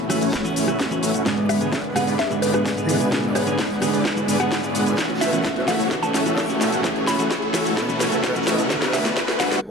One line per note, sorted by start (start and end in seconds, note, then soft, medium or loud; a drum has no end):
0.00 1.22 E3 medium
0.00 1.22 A3 medium
0.00 1.22 C#4 medium
0.00 1.22 F#4 medium
0.00 1.22 A4 medium
0.00 0.28 B5 medium
0.00 riser medium
0.09 0.30 E3 medium
0.09 0.31 A3 medium
0.09 0.19 A3 medium
0.09 0.19 C#4 medium
0.09 0.31 C#4 medium
0.09 0.19 E4 medium
0.09 0.19 F#4 medium
0.09 0.31 F#4 medium
0.09 0.19 E5 medium
0.09 cross-stick medium
0.09 open hi-hat loud
0.09 cabasa medium
0.21 0.30 A3 medium
0.21 0.30 C#4 medium
0.21 0.30 E4 medium
0.21 0.30 F#4 medium
0.21 0.30 C#5 medium
0.21 open hi-hat medium
0.21 cabasa soft
0.33 0.53 A3 medium
0.33 0.53 C#4 medium
0.33 0.53 E4 medium
0.33 0.53 F#4 medium
0.33 0.53 C#5 medium
0.33 kick loud
0.33 snare medium
0.33 closed hi-hat soft
0.33 cabasa soft
0.44 0.65 E3 medium
0.44 0.65 A3 medium
0.44 0.65 C#4 medium
0.44 0.65 E4 medium
0.44 closed hi-hat soft
0.44 cabasa soft
0.56 0.66 A3 medium
0.56 0.66 C#4 medium
0.56 0.66 E4 medium
0.56 0.66 F#4 medium
0.56 0.66 C#5 loud
0.56 open hi-hat loud
0.56 cabasa medium
0.67 0.88 E3 medium
0.67 0.77 A3 medium
0.67 0.88 A3 medium
0.67 0.77 C#4 medium
0.67 0.88 C#4 medium
0.67 0.77 E4 medium
0.67 0.77 F#4 medium
0.67 0.89 F#4 medium
0.67 0.77 E5 medium
0.67 cross-stick medium
0.67 closed hi-hat soft
0.67 cabasa soft
0.79 1.00 A3 medium
0.79 1.00 C#4 medium
0.79 1.00 E4 medium
0.79 1.00 F#4 medium
0.79 1.00 C#5 medium
0.79 kick loud
0.79 snare medium
0.79 closed hi-hat soft
0.79 cabasa soft
0.90 1.12 E3 medium
0.90 1.12 A3 medium
0.90 1.12 C#4 medium
0.90 1.12 F#4 loud
0.90 closed hi-hat soft
0.90 cabasa soft
1.03 1.12 A3 medium
1.03 1.12 C#4 medium
1.03 1.12 E4 medium
1.03 1.12 F#4 medium
1.03 1.12 E5 loud
1.03 open hi-hat loud
1.03 cabasa medium
1.14 1.23 A3 medium
1.14 1.23 C#4 medium
1.14 1.23 E4 medium
1.14 1.23 F#4 medium
1.14 1.23 F#5 loud
1.14 closed hi-hat medium
1.14 cabasa soft
1.25 1.58 G#2 medium
1.25 4.94 D3 medium
1.25 1.58 D3 medium
1.25 1.58 G#3 medium
1.25 1.46 G#3 medium
1.25 4.94 G#3 medium
1.25 1.46 B3 medium
1.25 4.94 B3 medium
1.25 1.58 B3 medium
1.25 1.46 D4 medium
1.25 4.94 G#4 medium
1.25 1.58 G#4 medium
1.25 1.46 B4 medium
1.25 4.94 B4 medium
1.25 1.46 D5 loud
1.25 kick loud
1.25 snare medium
1.25 closed hi-hat soft
1.25 cabasa soft
1.38 closed hi-hat soft
1.49 1.59 G#3 medium
1.49 1.59 B3 medium
1.49 1.59 D4 medium
1.49 1.59 B4 medium
1.49 1.68 E5 medium
1.49 1.59 F#5 medium
1.49 cross-stick medium
1.49 open hi-hat loud
1.49 cabasa medium
1.60 1.74 G#2 medium
1.60 1.74 D3 medium
1.60 1.74 G#3 medium
1.60 1.70 G#3 medium
1.60 1.70 B3 medium
1.60 1.74 B3 medium
1.60 1.70 D4 medium
1.60 1.74 G#4 medium
1.60 1.70 B4 medium
1.60 1.70 G#5 medium
1.60 closed hi-hat soft
1.60 cabasa soft
1.72 1.93 G#3 medium
1.72 1.93 B3 medium
1.72 1.93 D4 medium
1.72 1.93 B4 medium
1.72 1.93 F#5 loud
1.72 kick loud
1.72 snare medium
1.72 closed hi-hat medium
1.72 cabasa soft
1.84 closed hi-hat soft
1.95 2.16 G#2 medium
1.95 2.17 D3 medium
1.95 2.17 G#3 medium
1.95 2.05 G#3 medium
1.95 2.05 B3 medium
1.95 2.17 B3 medium
1.95 2.05 D4 medium
1.95 2.17 G#4 medium
1.95 2.05 B4 medium
1.95 2.15 F#5 medium
1.95 2.05 F#5 medium
1.95 cross-stick medium
1.95 open hi-hat loud
1.95 cabasa medium
2.07 2.16 G#3 medium
2.07 2.16 B3 medium
2.07 2.16 D4 medium
2.07 2.16 B4 medium
2.07 2.16 D5 medium
2.07 open hi-hat medium
2.07 cabasa soft
2.19 2.39 G#3 medium
2.19 2.39 B3 medium
2.19 2.39 D4 medium
2.19 2.39 B4 medium
2.19 2.39 D5 medium
2.19 2.38 E5 medium
2.19 kick loud
2.19 snare medium
2.19 closed hi-hat soft
2.19 cabasa soft
2.30 2.51 G#2 medium
2.30 2.51 D3 medium
2.30 2.51 G#3 medium
2.30 2.51 B3 medium
2.30 2.51 F#4 medium
2.30 closed hi-hat soft
2.30 cabasa soft
2.42 2.52 G#3 medium
2.42 2.52 B3 medium
2.42 2.52 D4 medium
2.42 2.50 B4 medium
2.42 2.52 B4 medium
2.42 2.52 D5 loud
2.42 open hi-hat loud
2.42 cabasa medium
2.53 2.74 G#2 medium
2.53 2.74 D3 medium
2.53 2.74 G#3 medium
2.53 2.63 G#3 medium
2.53 2.63 B3 medium
2.53 2.74 B3 medium
2.53 2.63 D4 medium
2.53 2.75 G#4 medium
2.53 2.61 B4 medium
2.53 2.63 B4 medium
2.53 2.63 F#5 medium
2.53 cross-stick medium
2.53 closed hi-hat soft
2.53 cabasa soft
2.65 2.86 G#3 medium
2.65 2.86 B3 medium
2.65 2.86 D4 medium
2.65 2.86 B4 medium
2.65 2.86 D5 medium
2.65 kick loud
2.65 snare medium
2.65 closed hi-hat soft
2.65 cabasa soft
2.76 2.98 G#2 medium
2.76 2.98 D3 medium
2.76 2.98 G#3 medium
2.76 2.98 B3 medium
2.76 2.98 G#4 loud
2.76 closed hi-hat soft
2.76 cabasa soft
2.89 2.98 G#3 medium
2.89 2.98 B3 medium
2.89 2.98 D4 medium
2.89 2.98 B4 medium
2.89 2.98 F#5 loud
2.89 open hi-hat loud
2.89 cabasa medium
3.00 3.09 G#3 medium
3.00 3.09 B3 medium
3.00 3.09 D4 medium
3.00 3.09 B4 medium
3.00 3.09 G#5 loud
3.00 closed hi-hat soft
3.00 cabasa soft
3.11 3.44 G#2 medium
3.11 3.44 D3 medium
3.11 3.44 G#3 medium
3.11 3.32 G#3 medium
3.11 3.32 B3 medium
3.11 3.44 B3 medium
3.11 3.32 D4 medium
3.11 3.44 G#4 medium
3.11 3.32 B4 medium
3.11 3.32 D5 loud
3.11 kick loud
3.11 snare medium
3.11 closed hi-hat soft
3.11 cabasa soft
3.24 closed hi-hat soft
3.35 3.45 G#3 medium
3.35 3.45 B3 medium
3.35 3.45 D4 medium
3.35 3.45 B4 medium
3.35 3.54 C#5 medium
3.35 3.45 F#5 medium
3.35 cross-stick medium
3.35 open hi-hat loud
3.35 cabasa medium
3.46 3.60 G#2 medium
3.46 3.60 D3 medium
3.46 3.60 G#3 medium
3.46 3.56 G#3 medium
3.46 3.56 B3 medium
3.46 3.60 B3 medium
3.46 3.56 D4 medium
3.46 3.60 G#4 medium
3.46 3.56 B4 medium
3.46 3.56 G#5 medium
3.46 closed hi-hat soft
3.46 cabasa soft
3.58 3.79 G#3 medium
3.58 3.79 B3 medium
3.58 3.79 D4 medium
3.58 3.79 B4 medium
3.58 3.79 F#5 loud
3.58 kick loud
3.58 snare medium
3.58 closed hi-hat soft
3.58 cabasa soft
3.70 closed hi-hat soft
3.81 4.02 G#2 medium
3.81 4.03 D3 medium
3.81 4.03 G#3 medium
3.81 3.91 G#3 medium
3.81 3.91 B3 medium
3.81 4.03 B3 medium
3.81 3.91 D4 medium
3.81 4.03 G#4 loud
3.81 3.91 B4 medium
3.81 3.91 F#5 medium
3.81 cross-stick medium
3.81 open hi-hat loud
3.81 cabasa medium
3.93 4.02 G#3 medium
3.93 4.02 B3 medium
3.93 4.02 D4 medium
3.93 4.02 B4 medium
3.93 4.02 D5 medium
3.93 open hi-hat medium
3.93 cabasa soft
4.05 4.25 G#3 medium
4.05 4.25 B3 medium
4.05 4.25 D4 medium
4.05 4.25 B4 medium
4.05 4.25 D5 medium
4.05 kick loud
4.05 snare medium
4.05 closed hi-hat soft
4.05 cabasa soft
4.16 4.26 G#2 medium
4.16 4.26 D3 medium
4.16 4.26 G#3 medium
4.16 4.26 B3 medium
4.16 4.26 F#4 medium
4.16 closed hi-hat soft
4.16 cabasa soft
4.27 4.37 G#2 loud
4.27 4.37 D3 medium
4.27 4.37 G#3 medium
4.27 4.38 G#3 medium
4.27 4.38 B3 medium
4.27 4.37 B3 medium
4.27 4.38 D4 medium
4.27 4.37 G#4 loud
4.27 4.38 B4 medium
4.27 4.38 D5 loud
4.27 open hi-hat loud
4.27 cabasa medium
4.39 4.60 G#2 medium
4.39 4.60 D3 medium
4.39 4.60 G#3 medium
4.39 4.49 G#3 medium
4.39 4.49 B3 medium
4.39 4.60 B3 medium
4.39 4.49 D4 medium
4.39 4.61 G#4 loud
4.39 4.49 B4 medium
4.39 4.49 F#5 loud
4.39 4.86 F#5 medium
4.39 cross-stick medium
4.39 cabasa soft
4.51 4.72 G#3 medium
4.51 4.72 B3 medium
4.51 4.72 D4 medium
4.51 4.72 B4 medium
4.51 4.72 D5 medium
4.51 kick loud
4.51 snare medium
4.51 closed hi-hat soft
4.51 cabasa soft
4.62 4.95 G#2 medium
4.62 4.95 D3 medium
4.62 4.95 G#3 medium
4.62 4.95 B3 medium
4.62 4.96 G#4 medium
4.62 closed hi-hat soft
4.62 cabasa soft
4.75 4.84 G#3 medium
4.75 4.84 B3 medium
4.75 4.84 D4 medium
4.75 4.84 B4 medium
4.75 4.84 F#5 loud
4.75 open hi-hat loud
4.75 cabasa medium
4.86 4.95 G#3 medium
4.86 4.95 B3 medium
4.86 4.95 D4 medium
4.86 4.95 B4 medium
4.86 4.95 G#5 loud
4.86 closed hi-hat soft
4.86 cabasa soft
4.97 5.30 E3 medium
4.97 8.66 E3 medium
4.97 5.30 A3 medium
4.97 9.62 A3 medium
4.97 5.18 A3 medium
4.97 8.66 C#4 medium
4.97 5.18 C#4 medium
4.97 5.30 C#4 medium
4.97 5.18 E4 medium
4.97 9.62 F#4 medium
4.97 5.18 F#4 medium
4.97 5.30 F#4 medium
4.97 9.62 A4 medium
4.97 5.18 C#5 loud
4.97 kick loud
4.97 snare medium
4.97 closed hi-hat soft
4.97 cabasa soft
5.10 closed hi-hat soft
5.21 5.31 A3 medium
5.21 5.31 C#4 medium
5.21 5.31 E4 medium
5.21 5.31 F#4 medium
5.21 5.40 E5 medium
5.21 5.31 E5 medium
5.21 snare medium
5.21 open hi-hat loud
5.21 cabasa medium
5.32 5.46 E3 medium
5.32 5.46 A3 medium
5.32 5.42 A3 medium
5.32 5.46 C#4 medium
5.32 5.42 C#4 medium
5.32 5.42 E4 medium
5.32 5.42 F#4 medium
5.32 5.46 F#4 medium
5.32 5.42 F#5 medium
5.32 closed hi-hat soft
5.32 cabasa soft
5.44 5.65 A3 medium
5.44 5.65 C#4 medium
5.44 5.65 E4 medium
5.44 5.65 F#4 medium
5.44 5.65 E5 loud
5.44 kick loud
5.44 snare medium
5.44 closed hi-hat soft
5.44 cabasa soft
5.56 closed hi-hat soft
5.67 5.88 E3 medium
5.67 5.89 A3 medium
5.67 5.77 A3 medium
5.67 5.77 C#4 medium
5.67 5.89 C#4 medium
5.67 5.77 E4 medium
5.67 5.77 F#4 medium
5.67 5.89 F#4 medium
5.67 5.77 E5 medium
5.67 5.87 F#5 medium
5.67 snare medium
5.67 open hi-hat loud
5.67 cabasa medium
5.79 5.88 A3 medium
5.79 5.88 C#4 medium
5.79 5.88 E4 medium
5.79 5.88 F#4 medium
5.79 5.88 C#5 medium
5.79 open hi-hat medium
5.79 cabasa soft
5.91 6.12 A3 medium
5.91 6.12 C#4 medium
5.91 6.12 E4 medium
5.91 6.12 F#4 medium
5.91 6.12 C#5 medium
5.91 kick loud
5.91 snare medium
5.91 closed hi-hat soft
5.91 cabasa soft
6.02 6.23 E3 medium
6.02 6.23 A3 medium
6.02 6.23 C#4 medium
6.02 6.23 E4 medium
6.02 6.22 A5 medium
6.02 closed hi-hat soft
6.02 cabasa soft
6.14 6.24 A3 medium
6.14 6.24 C#4 medium
6.14 6.24 E4 medium
6.14 6.24 F#4 medium
6.14 6.24 C#5 loud
6.14 snare medium
6.14 open hi-hat loud
6.14 cabasa medium
6.25 6.46 E3 medium
6.25 6.35 A3 medium
6.25 6.46 A3 medium
6.25 6.35 C#4 medium
6.25 6.46 C#4 medium
6.25 6.35 E4 medium
6.25 6.35 F#4 medium
6.25 6.47 F#4 medium
6.25 6.35 E5 medium
6.25 closed hi-hat soft
6.25 cabasa soft
6.38 6.58 A3 medium
6.38 6.58 C#4 medium
6.38 6.58 E4 medium
6.38 6.58 F#4 medium
6.38 6.58 C#5 loud
6.38 kick loud
6.38 snare medium
6.38 closed hi-hat soft
6.38 cabasa soft
6.48 6.70 E3 medium
6.48 6.70 A3 medium
6.48 6.70 C#4 medium
6.48 6.71 F#4 loud
6.48 closed hi-hat soft
6.48 cabasa soft
6.61 6.70 A3 medium
6.61 6.70 C#4 medium
6.61 6.70 E4 medium
6.61 6.70 F#4 medium
6.61 6.70 E5 loud
6.61 snare medium
6.61 open hi-hat loud
6.61 cabasa medium
6.72 6.81 A3 medium
6.72 6.81 C#4 medium
6.72 6.81 E4 medium
6.72 6.81 F#4 medium
6.72 6.81 F#5 medium
6.72 closed hi-hat soft
6.72 cabasa soft
6.83 7.16 E3 medium
6.83 7.16 A3 medium
6.83 7.05 A3 medium
6.83 7.16 C#4 medium
6.83 7.05 C#4 medium
6.83 7.05 E4 medium
6.83 7.05 F#4 medium
6.83 7.16 F#4 medium
6.83 7.05 C#5 loud
6.83 kick loud
6.83 snare medium
6.83 closed hi-hat medium
6.83 cabasa soft
6.96 closed hi-hat soft
7.07 7.17 A3 medium
7.07 7.17 C#4 medium
7.07 7.17 E4 medium
7.07 7.17 F#4 medium
7.07 7.17 E5 medium
7.07 7.72 B5 loud
7.07 snare medium
7.07 open hi-hat loud
7.07 cabasa medium
7.18 7.32 E3 medium
7.18 7.28 A3 medium
7.18 7.32 A3 medium
7.18 7.28 C#4 medium
7.18 7.32 C#4 medium
7.18 7.28 E4 medium
7.18 7.28 F#4 medium
7.18 7.32 F#4 medium
7.18 7.28 F#5 medium
7.18 closed hi-hat medium
7.18 cabasa soft
7.31 7.51 A3 medium
7.31 7.51 C#4 medium
7.31 7.51 E4 medium
7.31 7.51 F#4 medium
7.31 7.51 E5 loud
7.31 kick loud
7.31 snare medium
7.31 closed hi-hat medium
7.31 cabasa soft
7.42 closed hi-hat soft
7.53 7.75 E3 medium
7.53 7.63 A3 medium
7.53 7.75 A3 medium
7.53 7.63 C#4 medium
7.53 7.75 C#4 medium
7.53 7.63 E4 medium
7.53 7.63 F#4 medium
7.53 7.75 F#4 medium
7.53 7.63 E5 medium
7.53 snare medium
7.53 open hi-hat loud
7.53 cabasa medium
7.65 7.74 A3 medium
7.65 7.74 C#4 medium
7.65 7.74 E4 medium
7.65 7.74 F#4 medium
7.65 7.74 C#5 medium
7.65 open hi-hat medium
7.65 cabasa soft
7.77 7.98 A3 medium
7.77 7.98 C#4 medium
7.77 7.98 E4 medium
7.77 7.98 F#4 medium
7.77 7.98 C#5 medium
7.77 kick loud
7.77 snare medium
7.77 closed hi-hat soft
7.77 cabasa soft
7.88 8.09 E3 medium
7.88 8.09 A3 medium
7.88 8.09 C#4 medium
7.88 8.09 E4 medium
7.88 closed hi-hat soft
7.88 cabasa soft
8.00 8.10 A3 medium
8.00 8.10 C#4 medium
8.00 8.10 E4 medium
8.00 8.10 F#4 medium
8.00 8.10 C#5 loud
8.00 snare medium
8.00 open hi-hat loud
8.00 cabasa medium
8.11 8.32 E3 medium
8.11 8.32 A3 medium
8.11 8.21 A3 medium
8.11 8.21 C#4 medium
8.11 8.33 C#4 medium
8.11 8.21 E4 medium
8.11 8.21 F#4 medium
8.11 8.33 F#4 medium
8.11 8.21 E5 medium
8.11 closed hi-hat medium
8.11 cabasa soft
8.24 8.44 A3 medium
8.24 8.44 C#4 medium
8.24 8.44 E4 medium
8.24 8.44 F#4 medium
8.24 8.44 C#5 medium
8.24 kick loud
8.24 snare medium
8.24 closed hi-hat soft
8.24 cabasa soft
8.35 8.56 E3 medium
8.35 8.56 A3 medium
8.35 8.56 C#4 medium
8.35 8.57 F#4 loud
8.35 closed hi-hat soft
8.35 cabasa soft
8.47 8.56 A3 medium
8.47 8.56 C#4 medium
8.47 8.56 E4 medium
8.47 8.56 F#4 medium
8.47 8.56 E5 loud
8.47 snare medium
8.47 open hi-hat loud
8.47 cabasa medium
8.58 8.67 A3 medium
8.58 8.67 C#4 medium
8.58 8.67 E4 medium
8.58 8.67 F#4 medium
8.58 8.67 F#5 loud
8.58 closed hi-hat medium
8.58 cabasa soft
8.69 9.02 D3 medium
8.69 9.62 D3 medium
8.69 8.91 A3 medium
8.69 9.02 A3 medium
8.69 9.62 B3 medium
8.69 9.02 B3 medium
8.69 8.91 D4 medium
8.69 8.91 F#4 medium
8.69 9.03 F#4 medium
8.69 8.91 B4 medium
8.69 8.91 F#5 loud
8.69 kick loud
8.69 snare medium
8.69 closed hi-hat medium
8.69 cabasa soft
8.82 snare medium
8.82 closed hi-hat soft
8.93 9.03 A3 medium
8.93 9.03 D4 medium
8.93 9.03 F#4 medium
8.93 9.03 B4 medium
8.93 9.13 E5 medium
8.93 9.03 G#5 medium
8.93 snare medium
8.93 open hi-hat loud
8.93 cabasa medium
9.04 9.18 D3 medium
9.04 9.14 A3 medium
9.04 9.18 A3 medium
9.04 9.18 B3 medium
9.04 9.14 D4 medium
9.04 9.14 F#4 medium
9.04 9.18 F#4 medium
9.04 9.14 B4 medium
9.04 9.14 A5 medium
9.04 snare medium
9.04 closed hi-hat medium
9.04 cabasa soft
9.17 9.37 A3 medium
9.17 9.37 D4 medium
9.17 9.37 F#4 medium
9.17 9.37 B4 medium
9.17 9.37 G#5 loud
9.17 kick loud
9.17 snare loud
9.17 closed hi-hat medium
9.17 cabasa soft
9.28 snare medium
9.28 closed hi-hat soft
9.39 9.61 D3 medium
9.39 9.49 A3 medium
9.39 9.61 A3 medium
9.39 9.61 B3 medium
9.39 9.49 D4 medium
9.39 9.49 F#4 medium
9.39 9.61 F#4 loud
9.39 9.49 B4 medium
9.39 9.59 F#5 medium
9.39 9.49 G#5 medium
9.39 snare medium
9.39 open hi-hat loud
9.39 cabasa medium
9.51 9.60 A3 medium
9.51 9.60 D4 medium
9.51 9.60 F#4 medium
9.51 9.60 B4 medium
9.51 9.60 F#5 medium
9.51 snare medium
9.51 open hi-hat medium
9.51 cabasa soft